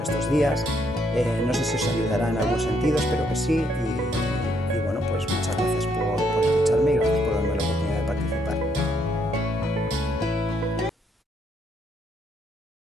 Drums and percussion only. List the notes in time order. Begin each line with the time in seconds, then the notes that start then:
0.66 tambourine
1.81 tambourine
2.97 tambourine
4.13 tambourine
5.28 tambourine
6.43 tambourine
7.60 tambourine
8.75 tambourine
9.91 tambourine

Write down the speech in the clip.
estos días. no sé si os ayudará en algún sentido, espero que sí. Y, bueno, pues muchas gracias por escucharme y gracias por darme la oportunidad de participar.